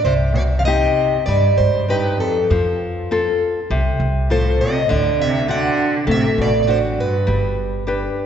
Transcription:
0.03 C2 G2 C3 C5
0.33 B2 D5
0.58 D3 F5
0.64 C3 C4 D#4 G4 D#5
1.26 G2 G3 D5
1.57 G2 G#2 C5
1.88 G2 C4 D#4 G4 B4
2.16 F2 A4
2.50 F2 F3
3.11 C4 F4 A4
3.70 C2 C3
4.00 C2
4.29 A2 C4 F4 A4 C5
4.59 C3 D#5
4.89 D2 A2 D3 D5
5.20 C3 E5
5.48 D3 C4 D4 F#4 F#5
6.07 A1 C3 A3
6.11 E5
6.37 A1 B2
6.42 D5
6.58 B2
6.63 A2 D5
6.67 C4 D4 F#4 C5
6.94 G2
7.00 B4
7.27 G1 G3
7.87 D4 G4 B4

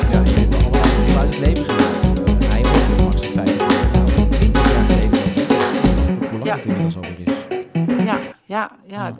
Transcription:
Already playing: G#3 D4 F#4 B4
0.03 kick
0.13 B1 F#3, closed hi-hat, low conga
0.26 C#4, snare, closed hi-hat, high conga
0.37 G#1 G#3, kick, closed hi-hat
0.51 snare
0.60 kick, closed hi-hat
0.73 B3 F#4 G#4, snare, closed hi-hat
0.85 snare, clap, closed hi-hat, open hi-hat
0.98 G#3
1.08 F#3, snare, closed hi-hat
1.21 closed hi-hat
1.32 closed hi-hat
1.45 kick, high conga
1.56 D4, closed hi-hat
1.69 B3 F#4 G#4, closed hi-hat
1.80 G#4, snare, clap, closed hi-hat
1.92 snare
2.03 G#1 F#3, kick, closed hi-hat, low conga
2.16 C#4, closed hi-hat, high conga
2.27 G#1 G#3, kick, closed hi-hat
2.41 snare
2.51 closed hi-hat
2.64 B3 F#4 G#4, snare, closed hi-hat
2.75 snare, clap, closed hi-hat
2.88 G#3, snare
2.99 F#3, kick, closed hi-hat
3.12 closed hi-hat
3.23 closed hi-hat
3.35 high conga
3.46 D4, snare, closed hi-hat
3.60 B3 F#4 G#4, closed hi-hat
3.70 G#4, snare, clap, closed hi-hat
3.83 kick
3.94 B1 F#3, closed hi-hat, low conga
4.06 C#4, snare, closed hi-hat, high conga
4.17 G#1 G#3, kick, closed hi-hat
4.31 snare
4.42 kick, closed hi-hat
4.55 B3 F#4 G#4, snare, closed hi-hat
4.66 snare, clap, closed hi-hat, open hi-hat
4.79 G#3
4.89 F#3, snare, closed hi-hat
5.03 closed hi-hat
5.13 snare, closed hi-hat, open hi-hat
5.26 high conga
5.37 D4, snare, closed hi-hat
5.50 B3 F#4 G#4, snare, closed hi-hat, open hi-hat
5.61 G#4, clap, closed hi-hat
5.73 snare, closed hi-hat
5.84 G#1 F#3, snare, closed hi-hat, low conga
5.97 D2 C#4, snare, closed hi-hat, high conga
6.08 F#3 C#4 E4 A4, closed hi-hat
6.21 snare
6.33 closed hi-hat
6.45 snare
6.56 closed hi-hat
6.68 F#3, snare
6.79 E3, closed hi-hat
7.03 closed hi-hat
7.27 C#4, snare, closed hi-hat
7.40 closed hi-hat
7.51 F#4, closed hi-hat
7.75 E3, closed hi-hat
7.88 B3, snare
7.99 F#3, closed hi-hat
8.12 snare
8.22 closed hi-hat

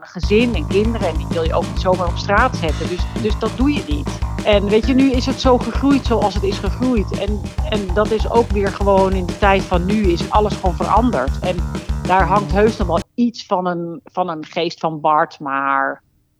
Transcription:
0.23 A1, kick, open hi-hat
0.38 A1, snare
0.54 A1, kick, open hi-hat
0.68 A1, snare
0.85 A1, kick, open hi-hat
0.99 A1, snare
1.15 A1, kick, open hi-hat
1.30 A1, snare
1.46 A1, kick, open hi-hat
1.61 A1, snare
1.76 A1, kick, open hi-hat
1.93 snare
2.07 A1, kick, snare
2.23 A1
2.37 A1, kick, snare
2.52 A1, snare
2.68 A1, kick, crash
2.85 snare
2.99 A1, kick, open hi-hat
3.16 snare
3.29 A1, kick, open hi-hat
3.45 A1, snare
3.60 A1, kick, open hi-hat
3.77 snare
3.91 A1, kick, open hi-hat
4.06 A1, snare
4.22 A1, kick, open hi-hat
4.38 snare
4.52 A1, kick, open hi-hat
4.69 snare
4.83 A2, kick, open hi-hat
5.00 snare
5.14 A1, kick, open hi-hat
5.30 snare
5.44 A1, kick, open hi-hat
5.61 snare
5.75 A1, kick, open hi-hat
5.90 A1, snare
6.06 A1, kick, open hi-hat
6.22 snare
6.36 A1, kick, open hi-hat
6.51 A1, snare
6.66 A1, kick, open hi-hat
6.82 snare
6.97 A1, kick, open hi-hat
7.14 snare
7.27 E1, kick, open hi-hat
7.44 snare
7.58 F#1, kick, open hi-hat
7.74 snare
7.89 F#1, kick, open hi-hat
8.05 snare
8.19 F#1, kick, open hi-hat
8.35 F#1, snare
8.50 F#1, kick, open hi-hat
8.67 snare
8.81 F#1, kick, open hi-hat
8.96 F#1, snare
9.12 F#1, kick, open hi-hat
9.29 snare
9.43 F#1, kick, open hi-hat
9.59 snare
9.73 E2, kick, open hi-hat
9.90 snare
10.04 D2, kick, open hi-hat
10.20 snare
10.35 D2, kick, open hi-hat
10.52 snare
10.66 D2, kick, open hi-hat
10.81 D2, snare
10.96 D2, kick, open hi-hat
11.13 snare
11.28 D2, kick, open hi-hat
11.42 D2, snare
11.58 D2, kick, open hi-hat
11.75 snare
11.89 D2, kick, open hi-hat
12.05 snare
12.20 D3, kick, open hi-hat
12.36 snare
12.50 A1, kick, open hi-hat
12.67 snare
12.81 A1, kick, open hi-hat
12.98 snare

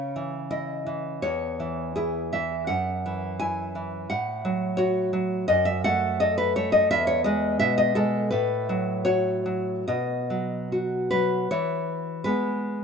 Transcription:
Already playing: C#3 C#5
0.16 E3
0.51 E4 D#5
0.87 E3
1.22 E2 C#5
1.60 E3
1.96 E4 G#4
2.33 E3 E5
2.67 F#2 F#5
3.06 E3
3.39 E4 G#5
3.75 E3
4.10 A2 F#5
4.45 F#3
4.77 F#4 C#5
5.13 F#3
5.48 F#2 D#5
5.65 E5
5.84 A3 F#5
6.20 A4 D#5
6.38 B4
6.56 A3 C#5
6.72 D#5
6.91 E2 E5
7.07 C#5
7.24 G#3 D#5
7.59 B2 E5
7.78 D#5
7.95 G#3 A4
8.31 A2 B4
8.69 F#3
9.05 F#4 C#5
9.46 F#3
9.88 B2 D#5
10.30 F#3
10.72 F#4
11.11 F#3 B4
11.51 E3 C#5
12.24 G#3 B3 B4

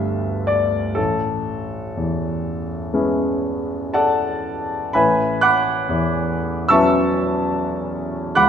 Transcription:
Already playing: G1 D2 G3 B3 D4 A4 E5
0.47 D5
0.95 A1 A4
1.97 E2
2.94 G#3 B3 C#4 E4
3.94 A4 D5 F#5 A5
4.93 A1 B4 E5 G#5 B5
5.41 F#5 B5 D6 F#6
5.89 E2
6.68 F#3 B3 C#4 E4 E5 A5 C#6 E6
8.35 C#2 F#5 B5 D6 F#6

